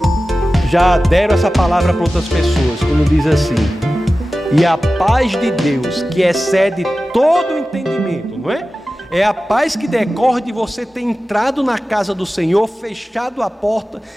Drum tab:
HH |xxxxxxxo|xxxxxxxx|xxxxxxxx|--------|
CP |------x-|--------|--------|--------|
SD |--o---o-|--o---o-|--o---o-|--------|
BD |o-o-o-o-|o--ooo--|o--oo---|--------|

HH |--------|--------|--------|
CP |--------|--------|--------|
SD |--------|--------|--------|
BD |--------|--------|--------|